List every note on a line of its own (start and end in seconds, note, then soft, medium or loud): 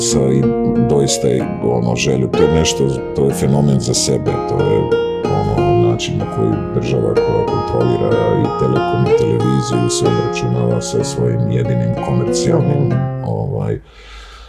0.00 1.39 A#2 medium
0.00 1.07 F4 medium
0.11 0.41 A#3 soft
0.43 0.74 A#3 medium
0.75 1.36 A#3 soft
1.08 1.36 C#5 soft
1.39 3.29 F2 medium
1.39 3.30 G#3 medium
2.33 4.26 F3 medium
2.33 3.62 A#4 loud
2.98 3.95 D#4 soft
3.30 5.22 F2 medium
3.30 6.52 G#3 medium
3.62 4.27 G#4 loud
3.96 5.20 D#4 soft
4.26 5.93 F3 medium
4.26 4.59 G#4 medium
4.59 4.90 A#4 medium
4.92 5.24 A#4 medium
5.23 7.14 F2 medium
5.23 5.56 G#4 loud
5.57 5.89 F4 medium
5.90 9.05 D#4 soft
6.20 8.12 F3 medium
6.20 6.84 G#4 medium
6.52 12.27 G#3 soft
6.85 7.16 G#4 soft
7.15 9.07 F2 medium
7.15 7.47 A#4 loud
7.48 7.80 G#4 medium
7.80 8.11 F4 loud
8.11 9.04 F3 medium
8.11 8.43 A#4 medium
8.44 8.75 G#4 medium
8.76 9.06 F4 medium
9.06 10.04 C#3 medium
9.06 9.39 A#4 loud
9.40 9.72 G#4 loud
9.72 10.04 F4 medium
10.04 11.95 F3 medium
10.04 11.96 G#4 loud
10.71 11.63 C#4 soft
11.00 11.95 C#3 medium
11.65 12.87 C#4 soft
11.97 12.88 F3 medium
11.97 12.59 F4 soft
12.27 12.87 B3 medium
12.60 12.91 F4 medium
12.91 13.27 C3 medium
12.91 13.27 C4 medium